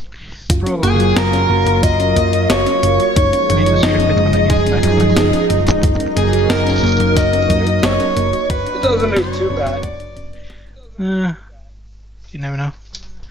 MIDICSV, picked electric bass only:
0, 0, Header, 1, 2, 480
1, 0, Start_track
1, 0, Key_signature, 6, "major"
1, 0, Tempo, 666667
1, 359, Time_signature, 4, 2, 24, 8
1, 9556, End_track
2, 0, Start_track
2, 0, Title_t, "Picked electric bass"
2, 0, Program_c, 0, 34
2, 359, Note_on_c, 0, 30, 91
2, 463, Note_off_c, 0, 30, 0
2, 599, Note_on_c, 0, 30, 74
2, 807, Note_off_c, 0, 30, 0
2, 838, Note_on_c, 0, 30, 84
2, 1046, Note_off_c, 0, 30, 0
2, 1078, Note_on_c, 0, 30, 93
2, 1183, Note_off_c, 0, 30, 0
2, 1198, Note_on_c, 0, 30, 90
2, 1303, Note_off_c, 0, 30, 0
2, 1319, Note_on_c, 0, 30, 86
2, 1527, Note_off_c, 0, 30, 0
2, 1559, Note_on_c, 0, 42, 96
2, 1767, Note_off_c, 0, 42, 0
2, 1798, Note_on_c, 0, 30, 97
2, 1902, Note_off_c, 0, 30, 0
2, 2038, Note_on_c, 0, 30, 77
2, 2143, Note_off_c, 0, 30, 0
2, 2280, Note_on_c, 0, 30, 91
2, 2383, Note_off_c, 0, 30, 0
2, 2519, Note_on_c, 0, 30, 71
2, 2726, Note_off_c, 0, 30, 0
2, 2759, Note_on_c, 0, 30, 84
2, 2967, Note_off_c, 0, 30, 0
2, 2999, Note_on_c, 0, 30, 96
2, 3103, Note_off_c, 0, 30, 0
2, 3120, Note_on_c, 0, 30, 89
2, 3223, Note_off_c, 0, 30, 0
2, 3239, Note_on_c, 0, 30, 85
2, 3447, Note_off_c, 0, 30, 0
2, 3479, Note_on_c, 0, 42, 101
2, 3687, Note_off_c, 0, 42, 0
2, 3720, Note_on_c, 0, 30, 94
2, 3823, Note_off_c, 0, 30, 0
2, 3960, Note_on_c, 0, 30, 77
2, 4064, Note_off_c, 0, 30, 0
2, 4200, Note_on_c, 0, 30, 94
2, 4303, Note_off_c, 0, 30, 0
2, 4440, Note_on_c, 0, 30, 72
2, 4647, Note_off_c, 0, 30, 0
2, 4679, Note_on_c, 0, 30, 92
2, 4887, Note_off_c, 0, 30, 0
2, 4920, Note_on_c, 0, 30, 95
2, 5023, Note_off_c, 0, 30, 0
2, 5040, Note_on_c, 0, 30, 87
2, 5144, Note_off_c, 0, 30, 0
2, 5159, Note_on_c, 0, 30, 84
2, 5367, Note_off_c, 0, 30, 0
2, 5399, Note_on_c, 0, 42, 104
2, 5607, Note_off_c, 0, 42, 0
2, 5640, Note_on_c, 0, 30, 97
2, 5743, Note_off_c, 0, 30, 0
2, 5879, Note_on_c, 0, 30, 79
2, 5983, Note_off_c, 0, 30, 0
2, 6119, Note_on_c, 0, 30, 98
2, 6223, Note_off_c, 0, 30, 0
2, 6360, Note_on_c, 0, 30, 75
2, 6567, Note_off_c, 0, 30, 0
2, 6600, Note_on_c, 0, 30, 90
2, 6807, Note_off_c, 0, 30, 0
2, 6840, Note_on_c, 0, 30, 99
2, 6944, Note_off_c, 0, 30, 0
2, 6960, Note_on_c, 0, 30, 91
2, 7063, Note_off_c, 0, 30, 0
2, 7079, Note_on_c, 0, 30, 98
2, 7287, Note_off_c, 0, 30, 0
2, 7320, Note_on_c, 0, 30, 80
2, 7527, Note_off_c, 0, 30, 0
2, 7559, Note_on_c, 0, 30, 97
2, 7767, Note_off_c, 0, 30, 0
2, 7800, Note_on_c, 0, 30, 89
2, 7903, Note_off_c, 0, 30, 0
2, 9556, End_track
0, 0, End_of_file